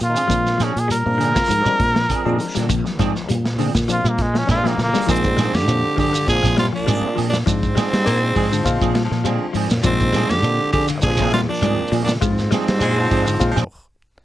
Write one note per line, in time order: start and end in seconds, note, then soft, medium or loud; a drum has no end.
0.00 0.15 A#2 medium
0.00 0.65 F4 loud
0.00 closed hi-hat medium
0.00 shekere soft
0.15 0.24 F3 medium
0.15 0.24 G#3 medium
0.15 0.24 C4 medium
0.15 0.34 C4 soft
0.15 0.24 D4 medium
0.15 0.33 G#4 medium
0.15 muted clean electric guitar stroke medium
0.15 closed hi-hat medium
0.15 shekere medium
0.28 0.69 A#2 loud
0.28 0.53 F3 loud
0.28 0.75 F3 medium
0.28 0.75 G#3 medium
0.28 0.75 C4 medium
0.28 0.75 D4 medium
0.28 kick medium
0.28 closed hi-hat medium
0.28 shekere medium
0.46 muted clean electric guitar stroke soft
0.46 snare soft
0.46 shekere soft
0.58 0.83 F3 medium
0.58 0.76 F3 medium
0.58 0.75 C4 medium
0.58 0.75 D4 medium
0.58 0.74 G#4 medium
0.58 snare soft
0.58 closed hi-hat medium
0.58 shekere medium
0.63 0.81 C#4 medium
0.75 1.02 A#2 medium
0.75 muted clean electric guitar stroke soft
0.75 closed hi-hat medium
0.75 shekere soft
0.80 0.91 G#4 medium
0.88 1.13 G3 medium
0.88 2.66 A#4 loud
0.88 closed hi-hat medium
0.88 shekere medium
1.05 1.32 A#2 loud
1.05 1.23 F3 medium
1.05 1.23 G#3 medium
1.05 1.23 C4 medium
1.05 1.23 D4 medium
1.05 muted clean electric guitar stroke soft
1.18 1.43 D3 medium
1.18 1.36 F3 medium
1.18 1.35 C4 medium
1.18 1.35 D4 medium
1.18 1.35 G#4 medium
1.18 closed hi-hat medium
1.18 shekere soft
1.35 1.53 F3 medium
1.35 1.53 G#3 medium
1.35 1.52 C4 medium
1.35 1.53 F4 medium
1.35 muted clean electric guitar stroke soft
1.35 kick medium
1.35 snare medium
1.35 shekere medium
1.48 1.64 G#2 loud
1.48 1.62 F3 medium
1.48 muted clean electric guitar stroke soft
1.48 closed hi-hat medium
1.48 shekere medium
1.65 2.02 F3 medium
1.65 1.89 G3 medium
1.65 2.02 G#3 medium
1.65 2.01 C4 medium
1.65 2.02 D4 loud
1.65 muted clean electric guitar stroke medium
1.65 muted fingered electric bass stroke soft
1.65 shekere medium
1.79 2.06 A#2 medium
1.79 muted clean electric guitar stroke medium
1.79 kick medium
1.79 closed hi-hat medium
1.95 2.19 F3 medium
1.95 snare medium
2.09 2.25 F3 medium
2.09 2.25 C4 medium
2.09 2.24 D4 medium
2.09 2.24 G#4 medium
2.09 kick medium
2.09 closed hi-hat medium
2.09 shekere medium
2.25 2.38 A#2 medium
2.25 2.50 F3 medium
2.25 2.96 F3 medium
2.25 2.39 F3 medium
2.25 2.96 G#3 medium
2.25 2.96 C4 medium
2.25 2.39 C4 medium
2.25 2.39 D4 medium
2.25 2.96 D4 loud
2.25 2.39 G#4 medium
2.39 muted clean electric guitar stroke soft
2.39 closed hi-hat medium
2.39 shekere soft
2.55 2.82 A#2 loud
2.55 2.66 G3 medium
2.55 2.73 C4 medium
2.55 2.73 D4 medium
2.55 muted clean electric guitar stroke medium
2.55 snare soft
2.55 closed hi-hat medium
2.55 shekere medium
2.69 2.93 F3 loud
2.69 kick medium
2.69 closed hi-hat medium
2.69 shekere medium
2.85 muted clean electric guitar stroke medium
2.85 snare soft
2.85 shekere soft
2.99 3.13 G#2 loud
2.99 3.15 F3 medium
2.99 3.23 F3 medium
2.99 3.14 C4 medium
2.99 3.14 D4 loud
2.99 3.14 G#4 loud
2.99 kick medium
2.99 snare soft
2.99 closed hi-hat medium
2.99 shekere medium
3.15 muted clean electric guitar stroke medium
3.15 snare soft
3.15 shekere soft
3.29 3.70 A#2 loud
3.29 3.53 G3 medium
3.29 closed hi-hat medium
3.29 shekere medium
3.45 muted clean electric guitar stroke soft
3.45 snare medium
3.58 3.83 D3 medium
3.58 3.75 F3 medium
3.58 3.74 C4 medium
3.58 3.73 D4 medium
3.58 3.73 G#4 medium
3.58 open hi-hat medium
3.58 shekere soft
3.74 4.01 A#2 medium
3.74 muted clean electric guitar stroke soft
3.74 kick medium
3.74 snare medium
3.74 shekere medium
3.88 4.01 F3 medium
3.88 4.25 F3 medium
3.88 4.25 G#3 medium
3.88 4.25 C4 medium
3.88 4.25 D4 medium
3.88 4.10 F4 loud
3.88 muted clean electric guitar stroke soft
3.88 closed hi-hat medium
3.88 shekere medium
4.04 4.43 A#2 loud
4.04 4.29 G3 medium
4.04 muted clean electric guitar stroke soft
4.04 shekere medium
4.09 4.23 A#3 medium
4.18 4.39 G#3 medium
4.18 muted clean electric guitar stroke soft
4.18 kick medium
4.18 snare soft
4.18 closed hi-hat medium
4.34 4.58 F3 medium
4.34 4.49 C#4 medium
4.34 snare medium
4.47 4.75 A#2 medium
4.47 4.75 F3 medium
4.47 4.64 F3 medium
4.47 4.75 G#3 medium
4.47 4.75 C4 medium
4.47 4.63 C4 medium
4.47 4.75 D4 medium
4.47 4.63 D4 medium
4.47 4.69 F4 loud
4.47 4.62 G#4 medium
4.47 kick medium
4.47 snare medium
4.47 shekere medium
4.64 4.88 F3 medium
4.64 4.77 F3 medium
4.64 4.79 A#3 medium
4.64 4.77 C4 medium
4.64 4.77 D4 medium
4.64 4.77 G#4 medium
4.64 snare medium
4.78 4.92 A#2 medium
4.78 muted clean electric guitar stroke soft
4.78 snare medium
4.78 shekere soft
4.83 5.10 A#3 loud
4.93 5.02 F3 medium
4.93 5.05 G3 medium
4.93 5.03 G#3 medium
4.93 5.02 C4 medium
4.93 5.07 C4 soft
4.93 5.03 D4 medium
4.93 5.07 D4 medium
4.93 5.07 G#4 medium
4.93 snare medium
4.93 shekere medium
5.07 5.56 G#2 medium
5.07 5.48 A#2 loud
5.07 5.31 F3 medium
5.07 5.44 F3 medium
5.07 5.24 F3 medium
5.07 5.44 G#3 medium
5.07 5.44 C4 medium
5.07 5.24 C4 medium
5.07 5.57 C4 loud
5.07 5.44 D4 medium
5.07 5.24 D4 medium
5.07 5.23 G#4 medium
5.07 kick loud
5.07 ride bell medium
5.07 shekere medium
5.25 muted clean electric guitar stroke soft
5.25 kick medium
5.25 shekere soft
5.37 5.55 F3 medium
5.37 5.61 G3 medium
5.37 5.55 C4 medium
5.37 5.55 D4 medium
5.37 5.54 G#4 medium
5.37 snare medium
5.37 ride bell medium
5.37 shekere loud
5.54 5.67 F2 medium
5.54 5.98 D3 medium
5.54 5.98 G4 loud
5.54 muted clean electric guitar stroke medium
5.54 snare medium
5.54 ride bell medium
5.54 shekere soft
5.67 5.82 A#2 loud
5.67 6.04 F3 medium
5.67 6.04 G#3 medium
5.67 6.04 C4 medium
5.67 6.04 D4 medium
5.67 ride bell medium
5.67 shekere medium
5.85 muted clean electric guitar stroke soft
5.97 6.12 D3 medium
5.97 6.27 D3 medium
5.97 6.10 F3 medium
5.97 6.14 F3 medium
5.97 6.13 C4 medium
5.97 6.13 D4 medium
5.97 6.27 G4 loud
5.97 6.13 G#4 medium
5.97 kick medium
5.97 open hi-hat medium
5.97 shekere soft
6.13 6.37 D3 medium
6.13 muted clean electric guitar stroke soft
6.13 muted fingered electric bass stroke soft
6.13 ride bell medium
6.13 shekere medium
6.27 6.42 A#2 loud
6.27 6.63 F3 medium
6.27 6.56 F3 medium
6.27 6.63 G#3 medium
6.27 6.63 C4 medium
6.27 6.63 D4 medium
6.27 6.56 G#4 loud
6.27 muted clean electric guitar stroke soft
6.27 kick medium
6.27 ride bell medium
6.27 shekere medium
6.43 6.70 A#2 loud
6.43 6.54 F3 medium
6.43 6.56 F3 medium
6.43 6.56 C4 medium
6.43 6.56 D4 medium
6.43 6.56 G#4 medium
6.43 kick medium
6.43 snare soft
6.43 shekere loud
6.57 6.66 C3 medium
6.57 6.70 G3 medium
6.57 6.66 F4 loud
6.57 muted clean electric guitar stroke soft
6.57 snare medium
6.57 ride bell medium
6.72 7.24 A#2 medium
6.72 6.84 F3 medium
6.72 7.24 D4 loud
6.72 muted clean electric guitar stroke soft
6.86 7.02 G#2 medium
6.86 7.23 F3 medium
6.86 7.06 F3 medium
6.86 7.11 G3 medium
6.86 7.23 G#3 medium
6.86 7.22 C4 medium
6.86 7.07 C4 medium
6.86 7.23 D4 medium
6.86 7.07 D4 medium
6.86 7.07 G#4 medium
6.86 ride bell medium
6.86 shekere loud
7.16 7.44 A#2 medium
7.16 7.40 F3 medium
7.16 7.33 F3 medium
7.16 7.32 C4 medium
7.16 7.33 D4 medium
7.16 7.32 G#4 medium
7.16 open hi-hat medium
7.16 shekere soft
7.29 7.37 A#2 medium
7.29 7.38 D4 medium
7.33 muted clean electric guitar stroke soft
7.33 snare medium
7.33 shekere medium
7.46 7.73 G#2 loud
7.46 9.23 G#2 medium
7.46 7.70 F3 medium
7.46 7.82 F3 medium
7.46 7.83 G#3 medium
7.46 7.83 C4 medium
7.46 9.22 C4 loud
7.46 7.83 D4 medium
7.46 kick medium
7.46 ride bell soft
7.46 shekere medium
7.63 muted clean electric guitar stroke soft
7.63 kick medium
7.63 shekere soft
7.75 7.93 F3 medium
7.75 8.00 G3 medium
7.75 7.92 C4 medium
7.75 7.91 D4 medium
7.75 7.90 G#4 medium
7.75 snare medium
7.75 ride bell medium
7.75 shekere medium
7.92 8.05 G3 medium
7.92 muted clean electric guitar stroke medium
7.92 snare medium
7.92 ride bell medium
7.92 shekere soft
8.04 8.33 A#2 loud
8.04 8.41 F3 medium
8.04 8.41 G#3 medium
8.04 8.20 A#3 loud
8.04 8.41 C4 medium
8.04 8.41 D4 medium
8.04 ride bell medium
8.04 shekere medium
8.23 muted clean electric guitar stroke soft
8.35 8.62 G#2 loud
8.35 8.49 F3 medium
8.35 8.52 F3 medium
8.35 8.51 G#3 loud
8.35 8.51 C4 medium
8.35 8.51 D4 medium
8.35 8.50 G#4 medium
8.35 kick medium
8.35 open hi-hat medium
8.35 shekere soft
8.51 8.76 D3 medium
8.51 9.02 F3 loud
8.51 muted clean electric guitar stroke medium
8.51 shekere medium
8.64 8.80 A#2 loud
8.64 9.01 F3 loud
8.64 9.01 G#3 loud
8.64 9.01 C4 loud
8.64 9.02 F4 loud
8.64 muted clean electric guitar stroke soft
8.64 kick medium
8.64 ride bell medium
8.64 shekere medium
8.81 9.07 A#2 medium
8.81 8.93 F3 medium
8.81 8.96 F3 medium
8.81 8.95 C4 medium
8.81 8.95 D4 medium
8.81 8.95 G#4 medium
8.81 kick medium
8.81 shekere medium
8.95 9.08 G3 medium
8.95 muted clean electric guitar stroke medium
8.95 snare medium
8.95 ride bell medium
9.04 9.27 F3 medium
9.11 9.37 A#2 loud
9.11 9.23 F3 medium
9.11 muted clean electric guitar stroke soft
9.11 snare soft
9.24 9.71 D3 medium
9.24 9.61 F3 medium
9.24 9.44 F3 medium
9.24 9.49 G3 medium
9.24 9.61 G#3 medium
9.24 9.61 C4 medium
9.24 9.44 C4 medium
9.24 9.45 D4 medium
9.24 9.61 F4 loud
9.24 9.45 G#4 medium
9.24 ride bell medium
9.24 shekere medium
9.53 9.69 G#2 medium
9.53 9.78 F3 medium
9.53 9.71 F3 medium
9.53 9.71 C4 medium
9.53 9.71 D4 medium
9.53 9.71 G#4 medium
9.53 open hi-hat medium
9.53 shekere soft
9.70 9.83 A#2 medium
9.70 muted clean electric guitar stroke soft
9.70 snare medium
9.70 ride bell medium
9.70 shekere medium
9.83 10.33 G#2 medium
9.83 10.24 A#2 loud
9.83 10.08 F3 loud
9.83 10.20 F3 medium
9.83 10.20 G#3 medium
9.83 10.20 C4 medium
9.83 10.32 C4 loud
9.83 10.20 D4 medium
9.83 kick loud
9.83 ride bell medium
9.83 shekere medium
10.00 muted clean electric guitar stroke soft
10.00 kick medium
10.00 shekere soft
10.13 10.31 F3 medium
10.13 10.37 G3 medium
10.13 10.31 C4 medium
10.13 10.31 D4 medium
10.13 10.30 G#4 medium
10.13 snare medium
10.13 ride bell medium
10.13 shekere loud
10.29 10.44 F2 medium
10.29 10.74 D3 medium
10.29 10.72 G4 loud
10.29 muted clean electric guitar stroke soft
10.29 snare medium
10.29 ride bell medium
10.29 shekere soft
10.43 10.58 A#2 loud
10.43 10.80 F3 medium
10.43 10.80 G#3 medium
10.43 10.80 C4 medium
10.43 10.80 D4 medium
10.43 ride bell medium
10.43 shekere medium
10.60 muted clean electric guitar stroke soft
10.73 10.88 D3 medium
10.73 10.90 F3 medium
10.73 10.89 C4 medium
10.73 10.89 D4 medium
10.73 10.86 G4 loud
10.73 10.88 G#4 medium
10.73 muted clean electric guitar stroke medium
10.73 kick medium
10.73 open hi-hat medium
10.73 shekere soft
10.88 11.13 D3 medium
10.88 muted clean electric guitar stroke soft
10.88 muted fingered electric bass stroke soft
10.88 ride bell medium
10.88 shekere medium
11.02 11.17 A#2 loud
11.02 11.38 F3 medium
11.02 11.32 F3 medium
11.02 11.39 G#3 medium
11.02 11.39 C4 medium
11.02 11.39 D4 loud
11.02 11.31 G#4 loud
11.02 muted clean electric guitar stroke soft
11.02 kick medium
11.02 ride bell medium
11.02 shekere medium
11.17 11.45 A#2 loud
11.17 11.30 F3 medium
11.17 11.32 F3 medium
11.17 11.32 C4 medium
11.17 11.32 D4 medium
11.17 11.33 G#4 medium
11.17 kick medium
11.17 snare soft
11.17 shekere loud
11.33 11.41 C3 medium
11.33 11.46 G3 medium
11.33 11.41 F4 loud
11.33 muted clean electric guitar stroke soft
11.33 snare medium
11.33 ride bell medium
11.49 11.99 A#2 medium
11.49 11.60 F3 medium
11.49 11.99 D4 loud
11.49 muted clean electric guitar stroke soft
11.62 11.77 G#2 medium
11.62 11.98 F3 medium
11.62 11.82 F3 medium
11.62 11.86 G3 medium
11.62 11.99 G#3 medium
11.62 11.98 C4 medium
11.62 11.82 C4 medium
11.62 11.98 D4 medium
11.62 11.82 D4 medium
11.62 11.82 G#4 medium
11.62 ride bell medium
11.62 shekere loud
11.92 12.18 A#2 loud
11.92 12.16 F3 medium
11.92 12.09 F3 medium
11.92 12.09 C4 medium
11.92 12.08 D4 medium
11.92 12.08 G#4 medium
11.92 open hi-hat medium
11.92 shekere soft
12.04 12.13 A#2 medium
12.04 12.13 D4 medium
12.04 shekere medium
12.09 muted clean electric guitar stroke soft
12.09 snare medium
12.21 12.48 G#2 loud
12.21 13.64 G#2 medium
12.21 12.57 F3 medium
12.21 12.57 G#3 medium
12.21 12.46 G#3 loud
12.21 12.57 C4 medium
12.21 13.64 C4 medium
12.21 12.57 F4 medium
12.21 kick loud
12.21 ride bell soft
12.21 shekere medium
12.39 muted clean electric guitar stroke medium
12.39 snare soft
12.39 shekere soft
12.51 12.68 F3 medium
12.51 12.75 G3 medium
12.51 12.68 C4 medium
12.51 12.68 D4 medium
12.51 12.68 G#4 medium
12.51 snare medium
12.51 ride bell soft
12.51 shekere loud
12.68 12.80 G3 medium
12.68 muted clean electric guitar stroke medium
12.68 snare medium
12.68 ride bell medium
12.68 shekere soft
12.79 13.07 A#2 loud
12.79 13.16 F3 medium
12.79 13.16 G#3 medium
12.79 13.00 G#3 loud
12.79 13.16 C4 medium
12.79 13.16 D4 medium
12.79 ride bell medium
12.79 shekere medium
12.98 13.51 F3 loud
12.98 muted clean electric guitar stroke medium
13.11 13.37 G#2 medium
13.11 13.27 F3 medium
13.11 13.26 C4 medium
13.11 13.26 D4 medium
13.11 13.26 G#4 medium
13.11 kick medium
13.11 open hi-hat medium
13.11 shekere soft
13.26 13.50 D3 medium
13.26 muted clean electric guitar stroke soft
13.26 shekere medium
13.40 13.55 A#2 loud
13.40 13.64 F3 loud
13.40 13.64 G#3 loud
13.40 13.64 C4 loud
13.40 13.64 F4 loud
13.40 muted clean electric guitar stroke soft
13.40 kick medium
13.40 ride bell medium
13.40 shekere medium
13.51 13.57 F3 loud
13.56 13.64 A#2 loud
13.56 13.64 F3 medium
13.56 13.64 C4 medium
13.56 13.64 D4 medium
13.56 13.64 G#4 medium
13.56 snare soft
13.56 shekere loud